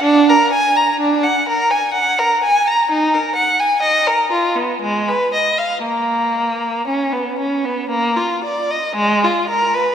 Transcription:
0, 0, Header, 1, 2, 480
1, 0, Start_track
1, 0, Tempo, 955414
1, 10, Time_signature, 3, 2, 24, 8
1, 2410, Tempo, 1036269
1, 4792, End_track
2, 0, Start_track
2, 0, Title_t, "Violin"
2, 0, Program_c, 0, 40
2, 15, Note_on_c, 0, 62, 82
2, 136, Note_off_c, 0, 62, 0
2, 149, Note_on_c, 0, 70, 70
2, 264, Note_off_c, 0, 70, 0
2, 265, Note_on_c, 0, 80, 69
2, 377, Note_off_c, 0, 80, 0
2, 384, Note_on_c, 0, 82, 62
2, 498, Note_off_c, 0, 82, 0
2, 503, Note_on_c, 0, 62, 67
2, 615, Note_off_c, 0, 62, 0
2, 623, Note_on_c, 0, 78, 67
2, 737, Note_off_c, 0, 78, 0
2, 746, Note_on_c, 0, 70, 63
2, 856, Note_off_c, 0, 70, 0
2, 858, Note_on_c, 0, 80, 65
2, 973, Note_on_c, 0, 78, 69
2, 974, Note_off_c, 0, 80, 0
2, 1088, Note_off_c, 0, 78, 0
2, 1100, Note_on_c, 0, 70, 63
2, 1214, Note_off_c, 0, 70, 0
2, 1223, Note_on_c, 0, 80, 66
2, 1332, Note_off_c, 0, 80, 0
2, 1344, Note_on_c, 0, 82, 61
2, 1454, Note_off_c, 0, 82, 0
2, 1461, Note_on_c, 0, 63, 71
2, 1569, Note_off_c, 0, 63, 0
2, 1579, Note_on_c, 0, 70, 63
2, 1686, Note_on_c, 0, 78, 61
2, 1690, Note_off_c, 0, 70, 0
2, 1801, Note_off_c, 0, 78, 0
2, 1807, Note_on_c, 0, 80, 61
2, 1918, Note_on_c, 0, 75, 69
2, 1924, Note_off_c, 0, 80, 0
2, 2038, Note_off_c, 0, 75, 0
2, 2047, Note_on_c, 0, 70, 58
2, 2166, Note_off_c, 0, 70, 0
2, 2169, Note_on_c, 0, 65, 51
2, 2287, Note_off_c, 0, 65, 0
2, 2290, Note_on_c, 0, 59, 49
2, 2413, Note_off_c, 0, 59, 0
2, 2418, Note_on_c, 0, 56, 64
2, 2529, Note_off_c, 0, 56, 0
2, 2543, Note_on_c, 0, 71, 59
2, 2653, Note_off_c, 0, 71, 0
2, 2659, Note_on_c, 0, 75, 50
2, 2769, Note_off_c, 0, 75, 0
2, 2774, Note_on_c, 0, 77, 50
2, 2888, Note_on_c, 0, 58, 57
2, 2889, Note_off_c, 0, 77, 0
2, 3361, Note_off_c, 0, 58, 0
2, 3372, Note_on_c, 0, 61, 50
2, 3489, Note_off_c, 0, 61, 0
2, 3490, Note_on_c, 0, 59, 46
2, 3609, Note_off_c, 0, 59, 0
2, 3610, Note_on_c, 0, 61, 44
2, 3725, Note_off_c, 0, 61, 0
2, 3732, Note_on_c, 0, 59, 46
2, 3844, Note_on_c, 0, 58, 59
2, 3847, Note_off_c, 0, 59, 0
2, 3961, Note_off_c, 0, 58, 0
2, 3972, Note_on_c, 0, 65, 50
2, 4092, Note_off_c, 0, 65, 0
2, 4097, Note_on_c, 0, 74, 50
2, 4217, Note_off_c, 0, 74, 0
2, 4222, Note_on_c, 0, 75, 49
2, 4335, Note_on_c, 0, 56, 78
2, 4345, Note_off_c, 0, 75, 0
2, 4459, Note_off_c, 0, 56, 0
2, 4470, Note_on_c, 0, 65, 63
2, 4585, Note_off_c, 0, 65, 0
2, 4586, Note_on_c, 0, 70, 64
2, 4696, Note_off_c, 0, 70, 0
2, 4701, Note_on_c, 0, 71, 65
2, 4792, Note_off_c, 0, 71, 0
2, 4792, End_track
0, 0, End_of_file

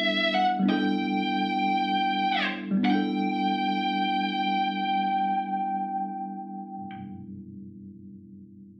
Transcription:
0, 0, Header, 1, 3, 480
1, 0, Start_track
1, 0, Key_signature, 1, "major"
1, 0, Tempo, 727273
1, 428, Time_signature, 6, 3, 24, 8
1, 5802, End_track
2, 0, Start_track
2, 0, Title_t, "Lead electric guitar"
2, 0, Program_c, 0, 29
2, 0, Note_on_c, 0, 76, 80
2, 224, Note_off_c, 0, 76, 0
2, 225, Note_on_c, 0, 78, 80
2, 285, Note_off_c, 0, 78, 0
2, 458, Note_on_c, 0, 79, 87
2, 1617, Note_off_c, 0, 79, 0
2, 1881, Note_on_c, 0, 79, 68
2, 4554, Note_off_c, 0, 79, 0
2, 5802, End_track
3, 0, Start_track
3, 0, Title_t, "Tine electric piano"
3, 0, Program_c, 1, 4
3, 0, Control_c, 1, 64, 127
3, 0, Note_on_c, 1, 55, 58
3, 0, Note_on_c, 1, 59, 52
3, 0, Note_on_c, 1, 62, 55
3, 0, Note_on_c, 1, 64, 55
3, 0, Note_on_c, 1, 69, 68
3, 386, Note_off_c, 1, 55, 0
3, 393, Note_on_c, 1, 55, 60
3, 396, Note_off_c, 1, 59, 0
3, 406, Note_off_c, 1, 62, 0
3, 413, Note_on_c, 1, 59, 53
3, 416, Note_off_c, 1, 64, 0
3, 426, Note_off_c, 1, 69, 0
3, 434, Note_on_c, 1, 62, 52
3, 454, Note_on_c, 1, 64, 54
3, 472, Note_on_c, 1, 69, 66
3, 1783, Note_off_c, 1, 55, 0
3, 1791, Note_on_c, 1, 55, 67
3, 1823, Note_off_c, 1, 59, 0
3, 1831, Note_on_c, 1, 59, 58
3, 1845, Note_off_c, 1, 62, 0
3, 1855, Note_off_c, 1, 64, 0
3, 1864, Note_off_c, 1, 69, 0
3, 1869, Note_on_c, 1, 62, 59
3, 1878, Control_c, 1, 64, 0
3, 1906, Note_on_c, 1, 64, 58
3, 1948, Note_on_c, 1, 69, 68
3, 1994, Control_c, 1, 64, 127
3, 4464, Note_off_c, 1, 55, 0
3, 4504, Note_off_c, 1, 59, 0
3, 4543, Note_off_c, 1, 62, 0
3, 4580, Note_off_c, 1, 64, 0
3, 4622, Note_off_c, 1, 69, 0
3, 5802, End_track
0, 0, End_of_file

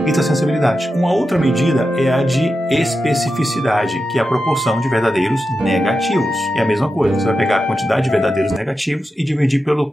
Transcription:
0, 0, Header, 1, 3, 480
1, 0, Start_track
1, 0, Tempo, 940439
1, 6, Time_signature, 6, 3, 24, 8
1, 2885, Tempo, 970874
1, 4324, End_track
2, 0, Start_track
2, 0, Title_t, "Flute"
2, 0, Program_c, 0, 73
2, 4, Note_on_c, 0, 72, 74
2, 228, Note_off_c, 0, 72, 0
2, 244, Note_on_c, 0, 76, 68
2, 468, Note_on_c, 0, 74, 64
2, 476, Note_off_c, 0, 76, 0
2, 708, Note_on_c, 0, 72, 81
2, 716, Note_off_c, 0, 74, 0
2, 1193, Note_on_c, 0, 76, 76
2, 1201, Note_off_c, 0, 72, 0
2, 1435, Note_on_c, 0, 77, 67
2, 1443, Note_off_c, 0, 76, 0
2, 1480, Note_on_c, 0, 76, 55
2, 1488, Note_off_c, 0, 77, 0
2, 1507, Note_on_c, 0, 77, 73
2, 1515, Note_off_c, 0, 76, 0
2, 1672, Note_on_c, 0, 86, 84
2, 1679, Note_off_c, 0, 77, 0
2, 1909, Note_off_c, 0, 86, 0
2, 1912, Note_on_c, 0, 82, 83
2, 2150, Note_on_c, 0, 84, 90
2, 2157, Note_off_c, 0, 82, 0
2, 2384, Note_on_c, 0, 82, 88
2, 2392, Note_off_c, 0, 84, 0
2, 2636, Note_on_c, 0, 81, 84
2, 2644, Note_off_c, 0, 82, 0
2, 2886, Note_on_c, 0, 79, 93
2, 2893, Note_off_c, 0, 81, 0
2, 3121, Note_on_c, 0, 82, 95
2, 3129, Note_off_c, 0, 79, 0
2, 3463, Note_off_c, 0, 82, 0
2, 3605, Note_on_c, 0, 79, 100
2, 4090, Note_on_c, 0, 76, 80
2, 4098, Note_off_c, 0, 79, 0
2, 4324, Note_off_c, 0, 76, 0
2, 4324, End_track
3, 0, Start_track
3, 0, Title_t, "Nylon-string guitar"
3, 0, Program_c, 1, 24
3, 0, Note_on_c, 1, 53, 56
3, 0, Note_on_c, 1, 57, 42
3, 0, Note_on_c, 1, 60, 47
3, 686, Note_off_c, 1, 53, 0
3, 691, Note_off_c, 1, 57, 0
3, 694, Note_on_c, 1, 53, 54
3, 695, Note_off_c, 1, 60, 0
3, 706, Note_on_c, 1, 57, 47
3, 715, Note_on_c, 1, 60, 49
3, 1401, Note_off_c, 1, 53, 0
3, 1401, Note_on_c, 1, 46, 59
3, 1407, Note_off_c, 1, 57, 0
3, 1412, Note_off_c, 1, 60, 0
3, 1414, Note_on_c, 1, 58, 51
3, 2846, Note_off_c, 1, 46, 0
3, 2852, Note_off_c, 1, 58, 0
3, 2853, Note_on_c, 1, 43, 60
3, 2861, Note_on_c, 1, 58, 52
3, 2873, Note_on_c, 1, 62, 52
3, 3563, Note_off_c, 1, 43, 0
3, 3569, Note_off_c, 1, 58, 0
3, 3569, Note_on_c, 1, 43, 62
3, 3575, Note_off_c, 1, 62, 0
3, 3578, Note_on_c, 1, 58, 52
3, 3587, Note_on_c, 1, 62, 54
3, 4290, Note_off_c, 1, 43, 0
3, 4294, Note_off_c, 1, 58, 0
3, 4295, Note_on_c, 1, 41, 59
3, 4299, Note_off_c, 1, 62, 0
3, 4304, Note_on_c, 1, 57, 53
3, 4324, Note_off_c, 1, 41, 0
3, 4324, Note_off_c, 1, 57, 0
3, 4324, End_track
0, 0, End_of_file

